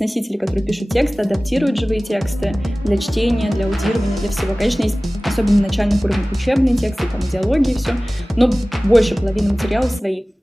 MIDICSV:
0, 0, Header, 1, 5, 480
1, 0, Start_track
1, 0, Key_signature, -4, "minor"
1, 0, Tempo, 434783
1, 523, Time_signature, 4, 2, 24, 8
1, 11033, End_track
2, 0, Start_track
2, 0, Title_t, "Synth pluck"
2, 0, Program_c, 0, 84
2, 523, Note_on_c, 0, 53, 80
2, 589, Note_off_c, 0, 53, 0
2, 643, Note_on_c, 0, 60, 73
2, 687, Note_off_c, 0, 60, 0
2, 762, Note_on_c, 0, 53, 96
2, 807, Note_off_c, 0, 53, 0
2, 882, Note_on_c, 0, 56, 75
2, 949, Note_off_c, 0, 56, 0
2, 1003, Note_on_c, 0, 58, 94
2, 1069, Note_off_c, 0, 58, 0
2, 1362, Note_on_c, 0, 53, 71
2, 1389, Note_off_c, 0, 53, 0
2, 1483, Note_on_c, 0, 53, 81
2, 1549, Note_off_c, 0, 53, 0
2, 1603, Note_on_c, 0, 60, 76
2, 1647, Note_off_c, 0, 60, 0
2, 1722, Note_on_c, 0, 53, 94
2, 1767, Note_off_c, 0, 53, 0
2, 1842, Note_on_c, 0, 56, 75
2, 1909, Note_off_c, 0, 56, 0
2, 1963, Note_on_c, 0, 58, 99
2, 2029, Note_off_c, 0, 58, 0
2, 2323, Note_on_c, 0, 53, 78
2, 2349, Note_off_c, 0, 53, 0
2, 2443, Note_on_c, 0, 52, 80
2, 2509, Note_off_c, 0, 52, 0
2, 2562, Note_on_c, 0, 60, 75
2, 2607, Note_off_c, 0, 60, 0
2, 2682, Note_on_c, 0, 52, 98
2, 2727, Note_off_c, 0, 52, 0
2, 2802, Note_on_c, 0, 55, 75
2, 2869, Note_off_c, 0, 55, 0
2, 2922, Note_on_c, 0, 58, 96
2, 2989, Note_off_c, 0, 58, 0
2, 3283, Note_on_c, 0, 52, 72
2, 3309, Note_off_c, 0, 52, 0
2, 3403, Note_on_c, 0, 52, 84
2, 3469, Note_off_c, 0, 52, 0
2, 3523, Note_on_c, 0, 60, 76
2, 3567, Note_off_c, 0, 60, 0
2, 3643, Note_on_c, 0, 52, 93
2, 3687, Note_off_c, 0, 52, 0
2, 3764, Note_on_c, 0, 55, 77
2, 3830, Note_off_c, 0, 55, 0
2, 3884, Note_on_c, 0, 58, 98
2, 3950, Note_off_c, 0, 58, 0
2, 4243, Note_on_c, 0, 52, 79
2, 4269, Note_off_c, 0, 52, 0
2, 4363, Note_on_c, 0, 53, 80
2, 4429, Note_off_c, 0, 53, 0
2, 4482, Note_on_c, 0, 60, 77
2, 4527, Note_off_c, 0, 60, 0
2, 4602, Note_on_c, 0, 53, 102
2, 4647, Note_off_c, 0, 53, 0
2, 4722, Note_on_c, 0, 56, 75
2, 4789, Note_off_c, 0, 56, 0
2, 4842, Note_on_c, 0, 58, 102
2, 4909, Note_off_c, 0, 58, 0
2, 5202, Note_on_c, 0, 53, 72
2, 5229, Note_off_c, 0, 53, 0
2, 5322, Note_on_c, 0, 53, 82
2, 5389, Note_off_c, 0, 53, 0
2, 5442, Note_on_c, 0, 60, 77
2, 5487, Note_off_c, 0, 60, 0
2, 5561, Note_on_c, 0, 53, 97
2, 5606, Note_off_c, 0, 53, 0
2, 5682, Note_on_c, 0, 56, 77
2, 5749, Note_off_c, 0, 56, 0
2, 5802, Note_on_c, 0, 58, 97
2, 5869, Note_off_c, 0, 58, 0
2, 6162, Note_on_c, 0, 53, 78
2, 6189, Note_off_c, 0, 53, 0
2, 6282, Note_on_c, 0, 52, 80
2, 6349, Note_off_c, 0, 52, 0
2, 6402, Note_on_c, 0, 60, 78
2, 6447, Note_off_c, 0, 60, 0
2, 6522, Note_on_c, 0, 52, 101
2, 6567, Note_off_c, 0, 52, 0
2, 6643, Note_on_c, 0, 55, 77
2, 6709, Note_off_c, 0, 55, 0
2, 6762, Note_on_c, 0, 58, 99
2, 6829, Note_off_c, 0, 58, 0
2, 7123, Note_on_c, 0, 52, 70
2, 7149, Note_off_c, 0, 52, 0
2, 7242, Note_on_c, 0, 52, 80
2, 7309, Note_off_c, 0, 52, 0
2, 7362, Note_on_c, 0, 60, 77
2, 7407, Note_off_c, 0, 60, 0
2, 7483, Note_on_c, 0, 52, 98
2, 7527, Note_off_c, 0, 52, 0
2, 7603, Note_on_c, 0, 55, 75
2, 7669, Note_off_c, 0, 55, 0
2, 7723, Note_on_c, 0, 58, 97
2, 7790, Note_off_c, 0, 58, 0
2, 8083, Note_on_c, 0, 52, 78
2, 8109, Note_off_c, 0, 52, 0
2, 8203, Note_on_c, 0, 53, 78
2, 8269, Note_off_c, 0, 53, 0
2, 8322, Note_on_c, 0, 60, 77
2, 8367, Note_off_c, 0, 60, 0
2, 8442, Note_on_c, 0, 53, 104
2, 8487, Note_off_c, 0, 53, 0
2, 8562, Note_on_c, 0, 56, 77
2, 8629, Note_off_c, 0, 56, 0
2, 8682, Note_on_c, 0, 58, 96
2, 8749, Note_off_c, 0, 58, 0
2, 9042, Note_on_c, 0, 53, 73
2, 9069, Note_off_c, 0, 53, 0
2, 9162, Note_on_c, 0, 53, 82
2, 9229, Note_off_c, 0, 53, 0
2, 9282, Note_on_c, 0, 60, 78
2, 9327, Note_off_c, 0, 60, 0
2, 9402, Note_on_c, 0, 53, 92
2, 9447, Note_off_c, 0, 53, 0
2, 9523, Note_on_c, 0, 56, 75
2, 9589, Note_off_c, 0, 56, 0
2, 9642, Note_on_c, 0, 58, 96
2, 9709, Note_off_c, 0, 58, 0
2, 10002, Note_on_c, 0, 53, 80
2, 10029, Note_off_c, 0, 53, 0
2, 10122, Note_on_c, 0, 53, 81
2, 10189, Note_off_c, 0, 53, 0
2, 10242, Note_on_c, 0, 60, 76
2, 10287, Note_off_c, 0, 60, 0
2, 10362, Note_on_c, 0, 53, 99
2, 10407, Note_off_c, 0, 53, 0
2, 10482, Note_on_c, 0, 56, 77
2, 10549, Note_off_c, 0, 56, 0
2, 10602, Note_on_c, 0, 58, 98
2, 10669, Note_off_c, 0, 58, 0
2, 10962, Note_on_c, 0, 53, 74
2, 10989, Note_off_c, 0, 53, 0
2, 11033, End_track
3, 0, Start_track
3, 0, Title_t, "Analog synth bass"
3, 0, Program_c, 1, 38
3, 2683, Note_on_c, 1, 36, 99
3, 2763, Note_off_c, 1, 36, 0
3, 2803, Note_on_c, 1, 36, 102
3, 2963, Note_off_c, 1, 36, 0
3, 3164, Note_on_c, 1, 36, 80
3, 3323, Note_off_c, 1, 36, 0
3, 3644, Note_on_c, 1, 36, 81
3, 3803, Note_off_c, 1, 36, 0
3, 4123, Note_on_c, 1, 36, 86
3, 4283, Note_off_c, 1, 36, 0
3, 4603, Note_on_c, 1, 29, 97
3, 4683, Note_off_c, 1, 29, 0
3, 4723, Note_on_c, 1, 29, 107
3, 4883, Note_off_c, 1, 29, 0
3, 5083, Note_on_c, 1, 29, 82
3, 5243, Note_off_c, 1, 29, 0
3, 5563, Note_on_c, 1, 29, 82
3, 5723, Note_off_c, 1, 29, 0
3, 6042, Note_on_c, 1, 29, 87
3, 6203, Note_off_c, 1, 29, 0
3, 6523, Note_on_c, 1, 36, 101
3, 6603, Note_off_c, 1, 36, 0
3, 6642, Note_on_c, 1, 36, 104
3, 6803, Note_off_c, 1, 36, 0
3, 7002, Note_on_c, 1, 36, 85
3, 7163, Note_off_c, 1, 36, 0
3, 7482, Note_on_c, 1, 36, 82
3, 7643, Note_off_c, 1, 36, 0
3, 7962, Note_on_c, 1, 36, 89
3, 8123, Note_off_c, 1, 36, 0
3, 8443, Note_on_c, 1, 32, 96
3, 8523, Note_off_c, 1, 32, 0
3, 8562, Note_on_c, 1, 32, 105
3, 8723, Note_off_c, 1, 32, 0
3, 8923, Note_on_c, 1, 32, 84
3, 9083, Note_off_c, 1, 32, 0
3, 9403, Note_on_c, 1, 32, 82
3, 9563, Note_off_c, 1, 32, 0
3, 9884, Note_on_c, 1, 32, 86
3, 10044, Note_off_c, 1, 32, 0
3, 10363, Note_on_c, 1, 37, 98
3, 10443, Note_off_c, 1, 37, 0
3, 10482, Note_on_c, 1, 37, 105
3, 10643, Note_off_c, 1, 37, 0
3, 10843, Note_on_c, 1, 37, 85
3, 11003, Note_off_c, 1, 37, 0
3, 11033, End_track
4, 0, Start_track
4, 0, Title_t, "Riser"
4, 0, Program_c, 2, 103
4, 522, Note_on_c, 2, 60, 71
4, 4363, Note_off_c, 2, 60, 0
4, 11033, End_track
5, 0, Start_track
5, 0, Title_t, "Drums"
5, 523, Note_on_c, 9, 36, 112
5, 523, Note_on_c, 9, 42, 91
5, 633, Note_off_c, 9, 36, 0
5, 633, Note_off_c, 9, 42, 0
5, 642, Note_on_c, 9, 42, 53
5, 753, Note_off_c, 9, 42, 0
5, 762, Note_on_c, 9, 42, 65
5, 873, Note_off_c, 9, 42, 0
5, 883, Note_on_c, 9, 42, 50
5, 993, Note_off_c, 9, 42, 0
5, 1003, Note_on_c, 9, 36, 112
5, 1003, Note_on_c, 9, 42, 93
5, 1113, Note_off_c, 9, 36, 0
5, 1113, Note_off_c, 9, 42, 0
5, 1122, Note_on_c, 9, 42, 52
5, 1233, Note_off_c, 9, 42, 0
5, 1243, Note_on_c, 9, 42, 66
5, 1354, Note_off_c, 9, 42, 0
5, 1363, Note_on_c, 9, 42, 50
5, 1473, Note_off_c, 9, 42, 0
5, 1483, Note_on_c, 9, 36, 116
5, 1483, Note_on_c, 9, 42, 92
5, 1593, Note_off_c, 9, 42, 0
5, 1594, Note_off_c, 9, 36, 0
5, 1602, Note_on_c, 9, 42, 54
5, 1713, Note_off_c, 9, 42, 0
5, 1722, Note_on_c, 9, 42, 66
5, 1832, Note_off_c, 9, 42, 0
5, 1842, Note_on_c, 9, 42, 51
5, 1953, Note_off_c, 9, 42, 0
5, 1962, Note_on_c, 9, 42, 92
5, 1963, Note_on_c, 9, 36, 119
5, 2073, Note_off_c, 9, 36, 0
5, 2073, Note_off_c, 9, 42, 0
5, 2082, Note_on_c, 9, 42, 54
5, 2193, Note_off_c, 9, 42, 0
5, 2202, Note_on_c, 9, 42, 68
5, 2313, Note_off_c, 9, 42, 0
5, 2322, Note_on_c, 9, 42, 52
5, 2433, Note_off_c, 9, 42, 0
5, 2442, Note_on_c, 9, 42, 86
5, 2443, Note_on_c, 9, 36, 116
5, 2553, Note_off_c, 9, 36, 0
5, 2553, Note_off_c, 9, 42, 0
5, 2563, Note_on_c, 9, 42, 50
5, 2673, Note_off_c, 9, 42, 0
5, 2683, Note_on_c, 9, 42, 66
5, 2793, Note_off_c, 9, 42, 0
5, 2803, Note_on_c, 9, 42, 48
5, 2913, Note_off_c, 9, 42, 0
5, 2923, Note_on_c, 9, 36, 121
5, 2923, Note_on_c, 9, 42, 91
5, 3033, Note_off_c, 9, 36, 0
5, 3033, Note_off_c, 9, 42, 0
5, 3043, Note_on_c, 9, 42, 51
5, 3153, Note_off_c, 9, 42, 0
5, 3163, Note_on_c, 9, 42, 63
5, 3273, Note_off_c, 9, 42, 0
5, 3283, Note_on_c, 9, 42, 50
5, 3393, Note_off_c, 9, 42, 0
5, 3403, Note_on_c, 9, 36, 122
5, 3403, Note_on_c, 9, 42, 91
5, 3513, Note_off_c, 9, 36, 0
5, 3513, Note_off_c, 9, 42, 0
5, 3523, Note_on_c, 9, 42, 51
5, 3633, Note_off_c, 9, 42, 0
5, 3643, Note_on_c, 9, 42, 65
5, 3753, Note_off_c, 9, 42, 0
5, 3763, Note_on_c, 9, 42, 52
5, 3873, Note_off_c, 9, 42, 0
5, 3883, Note_on_c, 9, 36, 124
5, 3883, Note_on_c, 9, 42, 87
5, 3993, Note_off_c, 9, 36, 0
5, 3993, Note_off_c, 9, 42, 0
5, 4003, Note_on_c, 9, 42, 52
5, 4113, Note_off_c, 9, 42, 0
5, 4123, Note_on_c, 9, 39, 84
5, 4123, Note_on_c, 9, 42, 68
5, 4233, Note_off_c, 9, 39, 0
5, 4233, Note_off_c, 9, 42, 0
5, 4243, Note_on_c, 9, 39, 92
5, 4243, Note_on_c, 9, 42, 51
5, 4353, Note_off_c, 9, 39, 0
5, 4353, Note_off_c, 9, 42, 0
5, 4363, Note_on_c, 9, 36, 118
5, 4363, Note_on_c, 9, 42, 94
5, 4363, Note_on_c, 9, 49, 96
5, 4473, Note_off_c, 9, 42, 0
5, 4473, Note_off_c, 9, 49, 0
5, 4474, Note_off_c, 9, 36, 0
5, 4483, Note_on_c, 9, 42, 53
5, 4593, Note_off_c, 9, 42, 0
5, 4602, Note_on_c, 9, 46, 108
5, 4713, Note_off_c, 9, 46, 0
5, 4722, Note_on_c, 9, 42, 52
5, 4833, Note_off_c, 9, 42, 0
5, 4842, Note_on_c, 9, 39, 122
5, 4842, Note_on_c, 9, 42, 100
5, 4843, Note_on_c, 9, 36, 117
5, 4952, Note_off_c, 9, 39, 0
5, 4952, Note_off_c, 9, 42, 0
5, 4954, Note_off_c, 9, 36, 0
5, 4961, Note_on_c, 9, 42, 54
5, 5072, Note_off_c, 9, 42, 0
5, 5082, Note_on_c, 9, 46, 101
5, 5192, Note_off_c, 9, 46, 0
5, 5202, Note_on_c, 9, 42, 53
5, 5312, Note_off_c, 9, 42, 0
5, 5322, Note_on_c, 9, 42, 96
5, 5323, Note_on_c, 9, 36, 117
5, 5432, Note_off_c, 9, 42, 0
5, 5434, Note_off_c, 9, 36, 0
5, 5442, Note_on_c, 9, 42, 55
5, 5553, Note_off_c, 9, 42, 0
5, 5562, Note_on_c, 9, 46, 103
5, 5672, Note_off_c, 9, 46, 0
5, 5683, Note_on_c, 9, 42, 54
5, 5793, Note_off_c, 9, 42, 0
5, 5802, Note_on_c, 9, 39, 124
5, 5802, Note_on_c, 9, 42, 92
5, 5803, Note_on_c, 9, 36, 120
5, 5913, Note_off_c, 9, 39, 0
5, 5913, Note_off_c, 9, 42, 0
5, 5914, Note_off_c, 9, 36, 0
5, 5923, Note_on_c, 9, 42, 55
5, 6033, Note_off_c, 9, 42, 0
5, 6043, Note_on_c, 9, 46, 109
5, 6153, Note_off_c, 9, 46, 0
5, 6163, Note_on_c, 9, 42, 53
5, 6273, Note_off_c, 9, 42, 0
5, 6283, Note_on_c, 9, 36, 117
5, 6283, Note_on_c, 9, 42, 96
5, 6394, Note_off_c, 9, 36, 0
5, 6394, Note_off_c, 9, 42, 0
5, 6403, Note_on_c, 9, 42, 52
5, 6513, Note_off_c, 9, 42, 0
5, 6523, Note_on_c, 9, 46, 107
5, 6633, Note_off_c, 9, 46, 0
5, 6643, Note_on_c, 9, 42, 50
5, 6753, Note_off_c, 9, 42, 0
5, 6763, Note_on_c, 9, 36, 126
5, 6763, Note_on_c, 9, 39, 126
5, 6763, Note_on_c, 9, 42, 92
5, 6873, Note_off_c, 9, 36, 0
5, 6874, Note_off_c, 9, 39, 0
5, 6874, Note_off_c, 9, 42, 0
5, 6883, Note_on_c, 9, 42, 52
5, 6993, Note_off_c, 9, 42, 0
5, 7003, Note_on_c, 9, 46, 106
5, 7113, Note_off_c, 9, 46, 0
5, 7123, Note_on_c, 9, 42, 49
5, 7233, Note_off_c, 9, 42, 0
5, 7243, Note_on_c, 9, 36, 125
5, 7243, Note_on_c, 9, 42, 90
5, 7353, Note_off_c, 9, 36, 0
5, 7353, Note_off_c, 9, 42, 0
5, 7362, Note_on_c, 9, 46, 61
5, 7473, Note_off_c, 9, 46, 0
5, 7482, Note_on_c, 9, 46, 109
5, 7592, Note_off_c, 9, 46, 0
5, 7602, Note_on_c, 9, 42, 53
5, 7713, Note_off_c, 9, 42, 0
5, 7722, Note_on_c, 9, 39, 119
5, 7722, Note_on_c, 9, 42, 92
5, 7723, Note_on_c, 9, 36, 127
5, 7833, Note_off_c, 9, 36, 0
5, 7833, Note_off_c, 9, 39, 0
5, 7833, Note_off_c, 9, 42, 0
5, 7842, Note_on_c, 9, 42, 52
5, 7953, Note_off_c, 9, 42, 0
5, 7962, Note_on_c, 9, 46, 111
5, 8073, Note_off_c, 9, 46, 0
5, 8082, Note_on_c, 9, 42, 51
5, 8193, Note_off_c, 9, 42, 0
5, 8202, Note_on_c, 9, 42, 87
5, 8203, Note_on_c, 9, 36, 117
5, 8312, Note_off_c, 9, 42, 0
5, 8313, Note_off_c, 9, 36, 0
5, 8322, Note_on_c, 9, 42, 50
5, 8433, Note_off_c, 9, 42, 0
5, 8442, Note_on_c, 9, 46, 109
5, 8552, Note_off_c, 9, 46, 0
5, 8562, Note_on_c, 9, 42, 50
5, 8673, Note_off_c, 9, 42, 0
5, 8682, Note_on_c, 9, 39, 124
5, 8682, Note_on_c, 9, 42, 88
5, 8683, Note_on_c, 9, 36, 127
5, 8792, Note_off_c, 9, 39, 0
5, 8792, Note_off_c, 9, 42, 0
5, 8793, Note_off_c, 9, 36, 0
5, 8803, Note_on_c, 9, 42, 50
5, 8913, Note_off_c, 9, 42, 0
5, 8923, Note_on_c, 9, 46, 112
5, 9033, Note_off_c, 9, 46, 0
5, 9043, Note_on_c, 9, 42, 49
5, 9153, Note_off_c, 9, 42, 0
5, 9163, Note_on_c, 9, 36, 127
5, 9163, Note_on_c, 9, 42, 90
5, 9273, Note_off_c, 9, 36, 0
5, 9273, Note_off_c, 9, 42, 0
5, 9282, Note_on_c, 9, 42, 51
5, 9393, Note_off_c, 9, 42, 0
5, 9402, Note_on_c, 9, 46, 111
5, 9512, Note_off_c, 9, 46, 0
5, 9522, Note_on_c, 9, 42, 51
5, 9633, Note_off_c, 9, 42, 0
5, 9642, Note_on_c, 9, 39, 120
5, 9642, Note_on_c, 9, 42, 87
5, 9643, Note_on_c, 9, 36, 127
5, 9753, Note_off_c, 9, 36, 0
5, 9753, Note_off_c, 9, 39, 0
5, 9753, Note_off_c, 9, 42, 0
5, 9763, Note_on_c, 9, 42, 50
5, 9873, Note_off_c, 9, 42, 0
5, 9882, Note_on_c, 9, 46, 112
5, 9992, Note_off_c, 9, 46, 0
5, 10002, Note_on_c, 9, 42, 48
5, 10113, Note_off_c, 9, 42, 0
5, 10122, Note_on_c, 9, 42, 88
5, 10123, Note_on_c, 9, 36, 122
5, 10233, Note_off_c, 9, 36, 0
5, 10233, Note_off_c, 9, 42, 0
5, 10242, Note_on_c, 9, 42, 48
5, 10353, Note_off_c, 9, 42, 0
5, 10362, Note_on_c, 9, 46, 109
5, 10472, Note_off_c, 9, 46, 0
5, 10482, Note_on_c, 9, 42, 48
5, 10593, Note_off_c, 9, 42, 0
5, 10602, Note_on_c, 9, 39, 117
5, 10602, Note_on_c, 9, 42, 86
5, 10603, Note_on_c, 9, 36, 121
5, 10713, Note_off_c, 9, 36, 0
5, 10713, Note_off_c, 9, 39, 0
5, 10713, Note_off_c, 9, 42, 0
5, 10723, Note_on_c, 9, 42, 50
5, 10833, Note_off_c, 9, 42, 0
5, 10842, Note_on_c, 9, 46, 107
5, 10952, Note_off_c, 9, 46, 0
5, 10962, Note_on_c, 9, 42, 47
5, 11033, Note_off_c, 9, 42, 0
5, 11033, End_track
0, 0, End_of_file